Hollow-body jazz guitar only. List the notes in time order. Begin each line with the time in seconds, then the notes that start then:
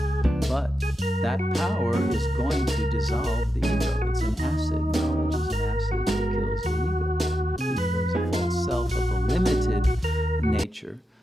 0.25 F3 B3 D4
1.94 F3 A#3 C#4
3.62 E3 G#3 C#4
4.94 D#3 B3 C#4 G4
6.08 G#3 B3 F#4 A#4
8.15 F3 B3 D#4 G#4
9.46 G#3 D4 F#4